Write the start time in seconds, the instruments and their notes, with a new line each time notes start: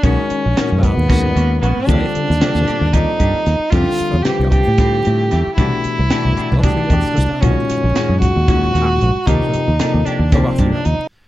0.03 fingered electric bass B1, grand piano D#3 G#3 C#4 F#4 A#4, clean electric guitar D#3 A#3 C#4 F#4, violin C#4, kick, closed hi-hat
0.30 muted fingered electric bass stroke, closed hi-hat
0.46 fingered electric bass A#1
0.56 grand piano D#3 G#3 C#4 F#4 A#4, clean electric guitar D#3 A#3 C#4 F#4, muted fingered electric bass stroke, snare, closed hi-hat
0.72 fingered electric bass F#2
0.83 violin B3, kick, closed hi-hat
0.97 fingered electric bass D#2
1.09 clean electric guitar D#3 A#3 C#4 F#4, grand piano D#3 G#3 C#4 F#4 A#4, kick, closed hi-hat
1.35 fingered electric bass D#2, clean electric guitar A#3 C#4 F#4, closed hi-hat
1.61 fingered electric bass A#1, clean electric guitar D#3 A#3 C#4 F#4, violin B3, closed hi-hat
1.77 muted fingered electric bass stroke
1.87 fingered electric bass D#2, grand piano D3 G3 C4 F4 A4, clean electric guitar F3 A#3 D4 G4, violin D4, kick, closed hi-hat
2.15 muted fingered electric bass stroke, closed hi-hat
2.30 fingered electric bass D#2
2.41 grand piano D3 G3 C4 F4 A4, clean electric guitar F3 A#3 D4 G4, snare, closed hi-hat
2.55 fingered electric bass D#2
2.66 clean electric guitar A#3 D4 G4, muted fingered electric bass stroke, closed hi-hat
2.81 fingered electric bass D#2
2.93 grand piano D#3 G3 C4 F4 A4, clean electric guitar F3 A#3 D4 G4, violin D#4, kick, closed hi-hat
3.19 fingered electric bass G2, clean electric guitar A#3 D4 G4, kick, closed hi-hat
3.34 muted fingered electric bass stroke
3.46 fingered electric bass D#2, snare, closed hi-hat
3.59 muted fingered electric bass stroke
3.71 fingered electric bass F2, grand piano D3 G3 C4 F4 A4, clean electric guitar E3 A3 C4 G4, violin F4, kick, closed hi-hat
3.99 muted fingered electric bass stroke, closed hi-hat
4.13 fingered electric bass E2
4.23 grand piano D3 G3 C4 F4 B4, clean electric guitar E3 A3 C4 G4, violin G4, muted fingered electric bass stroke, snare, closed hi-hat
4.39 fingered electric bass C2
4.50 clean electric guitar A3 C4 G4, violin G4, kick, closed hi-hat
4.67 fingered electric bass A2
4.77 grand piano D3 G3 C4 F4 A4, clean electric guitar E3 A3 C4 G4, kick, snare, closed hi-hat
5.05 fingered electric bass A2, clean electric guitar A3 C4 G4, closed hi-hat
5.31 fingered electric bass E2, clean electric guitar E3 A3 C4 G4, snare, closed hi-hat
5.47 muted fingered electric bass stroke
5.56 fingered electric bass C2, grand piano B2 E3 A3 D4 G4, clean electric guitar E3 B3 D4 G4, violin E4, kick, closed hi-hat
5.84 muted fingered electric bass stroke, closed hi-hat
5.99 fingered electric bass C2
6.09 grand piano B2 E3 A3 D4 E4, clean electric guitar E3 B3 D4 G4, snare, closed hi-hat
6.25 fingered electric bass C2
6.37 clean electric guitar B3 D4 G4, closed hi-hat
6.52 fingered electric bass C2
6.62 grand piano B2 E3 A3 D4 G4, clean electric guitar E3 B3 D4 G4, violin D4, kick, snare, closed hi-hat
6.90 fingered electric bass E2, clean electric guitar B3 D4 G4, kick, closed hi-hat
7.05 muted fingered electric bass stroke
7.17 fingered electric bass C2, closed hi-hat
7.41 fingered electric bass B1, grand piano A#2 D#3 G#3 C#4 F#4, clean electric guitar D#3 A#3 C#4 F#4, violin C#4, kick, closed hi-hat
7.70 muted fingered electric bass stroke, snare, closed hi-hat
7.84 fingered electric bass A#1
7.94 grand piano A#2 D#3 G#3 C#4 G#4, clean electric guitar D#3 A#3 C#4 F#4, muted fingered electric bass stroke, snare, closed hi-hat
8.09 fingered electric bass F#2
8.20 violin F#4, kick, snare, closed hi-hat
8.36 fingered electric bass D#2
8.47 grand piano A#2 D#3 G#3 C#4 F#4, clean electric guitar D#3 A#3 C#4 F#4, kick, closed hi-hat
8.74 fingered electric bass D#2, clean electric guitar A#3 C#4 F#4, snare, closed hi-hat
9.01 fingered electric bass A#1, closed hi-hat
9.15 muted fingered electric bass stroke
9.26 fingered electric bass D#2, grand piano C3 F3 A#3 D#4 G4, clean electric guitar F3 A#3 D4 G4, violin D#4, kick, closed hi-hat
9.54 muted fingered electric bass stroke, closed hi-hat
9.68 fingered electric bass D#2
9.79 grand piano C3 F3 A#3 D#4 A4, clean electric guitar F3 A#3 D4 G4, snare, closed hi-hat
9.94 fingered electric bass D#2
10.05 clean electric guitar A#3 D4 G4, violin D4, muted fingered electric bass stroke, closed hi-hat
10.19 fingered electric bass D#2
10.32 grand piano C3 F3 A#3 D#4 A#4, clean electric guitar F3 A#3 D4 G4, violin C4, kick, snare, closed hi-hat
10.58 fingered electric bass G2, clean electric guitar A#3 D4 G4, kick, closed hi-hat
10.72 violin D4, muted fingered electric bass stroke
10.85 fingered electric bass D#2, violin D#4, closed hi-hat
10.99 muted fingered electric bass stroke